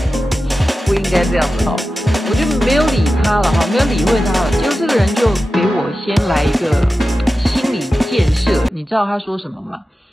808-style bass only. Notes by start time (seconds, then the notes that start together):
0.05 F1
0.32 F#1
0.60 C#2
0.86 F#1
1.60 E1
2.06 C#2
2.33 F#1
2.97 C#2
3.25 F#1
3.52 C#2
3.79 F#1
4.52 E1
4.99 C#2
5.25 F#1
6.17 A#1
6.45 F1
6.72 A#1
7.45 G#1
7.91 F1
8.18 A#1